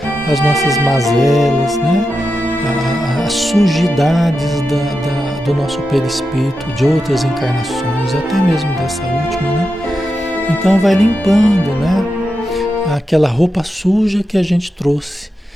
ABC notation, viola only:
X:1
M:4/4
L:1/8
Q:1/4=56
K:F
V:1 name="Viola"
B,8 | A,2 E2 D2 C2 | A,2 C A, B,4 |]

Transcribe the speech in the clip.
as nossas mazelas, né? as sujidades da, da, do nosso perispírito, de outras encarnações, e até mesmo dessa última, né? Então vai limpando, né? Aquela roupa suja que a gente trouxe